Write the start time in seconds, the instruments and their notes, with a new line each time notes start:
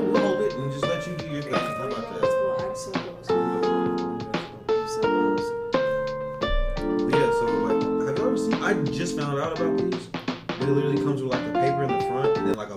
Already playing: fingered electric bass D#2, vibraphone G3 A#3 D4 D#4 A#4, nylon-string guitar A#4
0.14 fingered electric bass D2, nylon-string guitar C5, snare, closed hi-hat
0.50 closed hi-hat
0.83 fingered electric bass D#2, nylon-string guitar D5, kick, closed hi-hat
1.19 kick, closed hi-hat
1.42 closed hi-hat
1.53 fingered electric bass G1, nylon-string guitar D#5, snare, closed hi-hat
1.91 open hi-hat
2.23 fingered electric bass A1, nylon-string guitar C5, kick, closed hi-hat
2.59 kick, closed hi-hat
2.93 fingered electric bass A#1, snare, closed hi-hat
3.27 vibraphone F#3 A#3 C4 F4 G#5, nylon-string guitar A4, kick, closed hi-hat
3.62 fingered electric bass G#1, vibraphone F#3 A#3 C4 F4 G#4, nylon-string guitar G#4, closed hi-hat
3.86 kick
3.98 closed hi-hat
4.20 kick, closed hi-hat
4.33 fingered electric bass F1, snare, closed hi-hat
4.69 nylon-string guitar A4, open hi-hat
5.02 fingered electric bass G1, vibraphone G3 A#3 D4 F4 A#4, nylon-string guitar A#4, kick, closed hi-hat
5.38 kick, closed hi-hat
5.72 fingered electric bass D2, nylon-string guitar C5, snare, closed hi-hat
6.07 closed hi-hat
6.41 fingered electric bass A#1, nylon-string guitar D5, kick, closed hi-hat
6.76 fingered electric bass A1, vibraphone G3 A#3 D4 F4 A4, kick, closed hi-hat
6.99 closed hi-hat
7.12 fingered electric bass G1, nylon-string guitar A#4, snare, closed hi-hat
7.46 fingered electric bass A#1, vibraphone F3 A3 C4 D#4 A4, open hi-hat
7.70 nylon-string guitar A4
7.81 fingered electric bass F1, kick, closed hi-hat
8.15 vibraphone F3 A3 C4 D#4 A4, kick, closed hi-hat
8.51 fingered electric bass C2, snare, closed hi-hat
8.86 kick, closed hi-hat
9.09 closed hi-hat
9.21 fingered electric bass A1, closed hi-hat
9.44 kick
9.56 fingered electric bass A#1, vibraphone F3 A3 C4 D#4 G4, closed hi-hat
9.78 kick, closed hi-hat
9.92 fingered electric bass A1, snare, closed hi-hat
10.14 snare
10.28 snare, closed hi-hat
10.49 snare
10.60 fingered electric bass A#1, vibraphone F3 A#3 C4 D4 G4, kick, closed hi-hat
10.97 kick, closed hi-hat
11.31 fingered electric bass F2, nylon-string guitar D4, snare, closed hi-hat
11.55 nylon-string guitar F4
11.66 closed hi-hat
11.89 nylon-string guitar G4
12.00 fingered electric bass G1, kick, closed hi-hat
12.24 nylon-string guitar A4
12.35 vibraphone F3 G3 A#3 D4 G4, kick, closed hi-hat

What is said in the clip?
We'll hold it and just let you do your thing. How about that? Well, I'm so close. I'm about to roll a long ass. I'm so close. But yeah, so like, have you ever seen? I just found out about these, but it literally comes with like the paper in the front and then like a